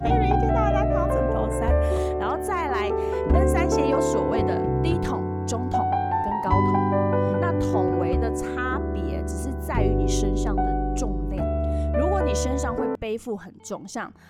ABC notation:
X:1
M:4/4
L:1/16
Q:"Swing" 1/4=74
K:G
V:1 name="Grand piano"
f g e _e d c A c d F z3 G A B | c E A c B F z6 f g a _b | b g d B B D F B8- B- | B z3 f4 e2 d2 B2 [CA]2 |]
V:2 name="Grand piano"
[D,A,B,F]16 | [D,A,CF]16 | [D,B,FG]8- [D,B,FG]2 [G,E]6 | [D,G,FB]16 |]
V:3 name="Upright bass" clef=bass
B,,,8 D,,8 | D,,4- (3D,,2 F,,2 C,,2 F,,6 z2 | G,,6 F,,2 D,,8 | G,,,8 D,,6 z2 |]